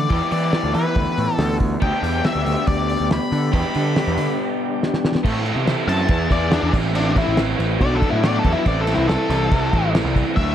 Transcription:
Already playing: lead electric guitar D5
0.09 picked electric bass E2, overdriven electric guitar E3 B3 E4 G4, kick, open hi-hat
0.31 picked electric bass E3, lead electric guitar D5, open hi-hat
0.53 snare, open hi-hat
0.64 picked electric bass D2
0.74 picked electric bass E3, lead electric guitar B4, open hi-hat
0.95 picked electric bass D2, kick, open hi-hat
1.18 picked electric bass A2, open hi-hat
1.34 lead electric guitar A4
1.39 picked electric bass D2, snare, open hi-hat
1.60 kick, open hi-hat
1.80 picked electric bass D2, tonewheel organ B2 D3 G3, overdriven electric guitar B3 D4 G4, lead electric guitar G5, kick, crash
1.84 tonewheel organ D4 G4
2.02 picked electric bass E2, open hi-hat
2.25 lead electric guitar E5, snare, open hi-hat
2.35 picked electric bass D2
2.46 picked electric bass D2, open hi-hat
2.67 picked electric bass D2, lead electric guitar D5, kick, open hi-hat
2.89 open hi-hat
3.00 picked electric bass D2
3.11 lead electric guitar B5, snare, open hi-hat
3.32 picked electric bass D3, open hi-hat
3.52 picked electric bass E2, overdriven electric guitar B3 D4 G4, lead electric guitar B5, kick, open hi-hat
3.75 picked electric bass D3, open hi-hat
3.96 snare, open hi-hat
4.07 picked electric bass E2
4.17 picked electric bass D3, open hi-hat
4.83 snare
4.94 snare
5.05 snare
5.15 snare
5.22 picked electric bass A2, tonewheel organ C3 E3 A3 B3 E4, overdriven electric guitar E3 C4 E4 A4, kick, crash
5.45 overdriven electric guitar E3 C4 E4 A4, crash
5.55 picked electric bass C3
5.65 overdriven electric guitar E3 C4 E4 A4, snare, crash
5.88 picked electric bass F#2, overdriven electric guitar E3 C4 E4 A4, lead electric guitar A5, crash
6.06 picked electric bass E2, tonewheel organ B2 G#3 G#4, overdriven electric guitar B3 E4 G#4, kick, crash
6.29 picked electric bass E2, overdriven electric guitar B3 E4 G#4, lead electric guitar D5, kick, crash
6.50 overdriven electric guitar B3 E4 G#4, lead electric guitar D4, snare, crash
6.63 picked electric bass E2
6.72 picked electric bass A1, tonewheel organ C3, overdriven electric guitar E3 C4 E4, kick, snare, crash
6.76 tonewheel organ A3 B3
6.93 overdriven electric guitar E3 C4 E4, lead electric guitar D4, crash
7.16 overdriven electric guitar E3 C4 E4, lead electric guitar E4, kick, crash
7.27 picked electric bass A1
7.36 overdriven electric guitar E3 C4 E4, snare, crash
7.57 picked electric bass A1, overdriven electric guitar E3 C4 E4, crash
7.78 picked electric bass B1, tonewheel organ B2 D3 F#3 D4 F#4, overdriven electric guitar F#3 B3 D4, lead electric guitar D5, kick, crash
7.95 lead electric guitar A4
8.02 overdriven electric guitar F#3 B3 D4, kick, crash
8.10 picked electric bass A2, lead electric guitar E4
8.23 overdriven electric guitar F#3 B3 D4, lead electric guitar D5, snare, crash
8.39 lead electric guitar A4
8.44 picked electric bass E2, overdriven electric guitar F#3 B3 D4, kick, crash
8.53 lead electric guitar E4
8.65 picked electric bass A1, tonewheel organ C3 E3 A3 B3 E4, overdriven electric guitar E3 C4 E4, lead electric guitar D5, kick, crash
8.81 lead electric guitar A4
8.87 overdriven electric guitar E3 C4 E4, crash
8.94 picked electric bass C2, lead electric guitar E4
9.07 overdriven electric guitar E3 C4 E4, lead electric guitar A4, snare, crash
9.30 picked electric bass C2, overdriven electric guitar E3 C4 E4, crash
9.51 picked electric bass C2, overdriven electric guitar E3 C4 E4, kick, crash
9.73 picked electric bass A1, overdriven electric guitar E3 C4 E4, kick, crash
9.94 overdriven electric guitar E3 C4 E4, snare, crash
10.04 picked electric bass C2
10.14 overdriven electric guitar E3 C4 E4, kick, crash
10.36 picked electric bass D2, tonewheel organ D3 F#3, overdriven electric guitar F#3 A3 D4, lead electric guitar E5, kick, crash

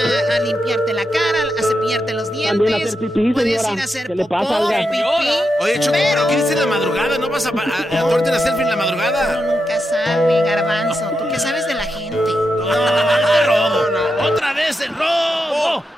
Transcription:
Already playing: koto A2
0.02 shakuhachi D5
0.49 shakuhachi D5
0.56 shakuhachi A#4
1.07 shakuhachi A4
1.61 koto A2, shakuhachi A4
4.73 shakuhachi F5
4.77 shakuhachi E5
5.25 shakuhachi D5
5.74 koto D3, shakuhachi D5
6.04 koto A3
6.29 koto D4
6.55 koto E4
6.81 koto A4, shakuhachi A#4
7.91 koto E3, shakuhachi E5
9.01 shakuhachi D5
10.06 koto E3, shakuhachi F5
10.11 shakuhachi E5
12.12 koto A2, shakuhachi A4
12.64 shakuhachi D5
13.71 shakuhachi A#4 D5
14.19 koto A2, shakuhachi A4

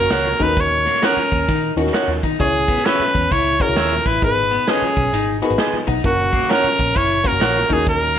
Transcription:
Already playing: upright piano A#3 C#4 F#4 A#4, trumpet A#4
0.11 picked electric bass C#2, clean electric guitar A#4 C#5 F#5, snare, closed hi-hat
0.39 picked electric bass D#2, upright piano C#4 D#4 F#4 A4, clean electric guitar D#4, trumpet B4, kick, closed hi-hat
0.45 upright piano A#4
0.57 trumpet C#5, kick, closed hi-hat
0.86 clean electric guitar A#3, closed hi-hat
0.95 snare
1.02 clean electric guitar C#4 A#4 C#5 F#5, trumpet A#4, snare, closed hi-hat
1.17 muted picked electric bass stroke
1.32 picked electric bass D#2, kick, closed hi-hat
1.49 picked electric bass D#3, clean electric guitar D#4, kick, closed hi-hat
1.77 picked electric bass D#2, upright piano C#4 D#4 F#4 A#4, clean electric guitar F#4, closed hi-hat
1.87 snare
1.93 clean electric guitar A#4 C#5 F#5, snare, closed hi-hat
2.08 picked electric bass D#2
2.23 picked electric bass D#3, clean electric guitar D#4, kick, closed hi-hat
2.40 picked electric bass C#2, upright piano C#4 E4 G#4 C#5, trumpet G#4, kick, closed hi-hat
2.68 clean electric guitar B3, kick, closed hi-hat
2.78 snare
2.84 clean electric guitar C#4 G#4 C#5 E5, trumpet B4, snare, closed hi-hat
3.00 muted picked electric bass stroke, snare
3.15 picked electric bass E2, kick, closed hi-hat
3.31 picked electric bass C#2, clean electric guitar E4, trumpet C#5, kick, closed hi-hat
3.60 upright piano C#4 E4 G#4 C#5, clean electric guitar F#4, trumpet A#4, kick, closed hi-hat
3.68 picked electric bass C#2
3.76 picked electric bass D#2, clean electric guitar G#4 C#5 E5, snare, closed hi-hat
4.05 picked electric bass A1, clean electric guitar E4, trumpet B4, kick, closed hi-hat
4.22 picked electric bass G#1, upright piano B3 D#4 G#4 A#4, trumpet B4, kick, closed hi-hat
4.28 upright piano B4
4.51 clean electric guitar B3, closed hi-hat
4.67 clean electric guitar C#4 G#4 B4 D#5, trumpet G#4, snare, closed hi-hat
4.82 muted picked electric bass stroke, closed hi-hat
4.97 picked electric bass B1, kick, closed hi-hat
5.13 picked electric bass G#1, clean electric guitar D#4, closed hi-hat
5.42 upright piano B3 D#4 G#4 A#4 B5, clean electric guitar F#4, closed hi-hat
5.48 picked electric bass G#1, upright piano B4, closed hi-hat
5.58 clean electric guitar G#4 B4 D#5, upright piano G#5, snare, closed hi-hat
5.73 muted picked electric bass stroke
5.87 picked electric bass B1, clean electric guitar D#4, upright piano F#5, kick, closed hi-hat
6.04 picked electric bass F#1, upright piano A#3 C#4 F#4 A#4, trumpet F#4, kick, closed hi-hat
6.33 clean electric guitar A#3, kick, closed hi-hat
6.42 snare
6.49 clean electric guitar C#4 A#4 C#5 F#5, trumpet A#4, snare, closed hi-hat
6.64 muted picked electric bass stroke, closed hi-hat
6.79 picked electric bass A#1, kick, closed hi-hat
6.95 picked electric bass F#1, clean electric guitar E4, trumpet C#5, kick, closed hi-hat
7.24 upright piano A#3 C#4 F#4 A#4, clean electric guitar F#4, trumpet A#4, kick, closed hi-hat
7.32 picked electric bass F#1
7.40 picked electric bass A#1, clean electric guitar A#4 C#5 F#5, snare, closed hi-hat
7.69 picked electric bass D#2, upright piano C#4 D#4 F#4 A#4, clean electric guitar D#4, trumpet G#4, kick, closed hi-hat
7.87 trumpet A#4, kick, closed hi-hat
8.15 clean electric guitar A#3

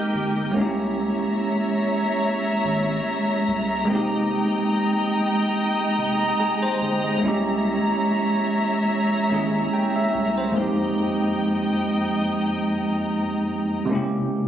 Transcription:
Already playing: tine electric piano G#3 A#3 C4 D#4 G4, string section G4 A#4 D#5 G5
0.14 analog synth bass G1
0.52 tine electric piano G#3 A#3, string section G#3 C#5 E5
0.56 analog synth bass C2, tine electric piano C#4 D#4, string section A#5
0.62 tine electric piano G4
0.66 tine electric piano E4
1.21 analog synth bass G#1
2.65 analog synth bass G#1
3.48 analog synth bass C2
3.85 tine electric piano G#3 A#3
3.89 analog synth bass F1, tine electric piano C4 D#4, string section D#5 G5
3.95 tine electric piano G4
4.54 analog synth bass F1
5.98 analog synth bass F1
6.40 tine electric piano G#4
6.63 tine electric piano C5
6.81 analog synth bass G1
7.04 tine electric piano D#5
7.18 tine electric piano G#3 A#3
7.23 analog synth bass C2, tine electric piano C#4 E4, string section C#5 E5
7.28 tine electric piano G4
7.87 analog synth bass G#1
9.29 analog synth bass G#1, tine electric piano G#3 A#3 C#4 E4
9.34 tine electric piano G#4
9.73 tine electric piano G5
9.96 tine electric piano E5
10.15 analog synth bass C2
10.38 tine electric piano C5
10.52 tine electric piano F2 G#3 A#3
10.56 string section F3 D#5 G5, tine electric piano C4 D#4
10.62 tine electric piano G4
13.85 tine electric piano C3 G#3 A#3
13.91 tine electric piano C#4 E4 G4

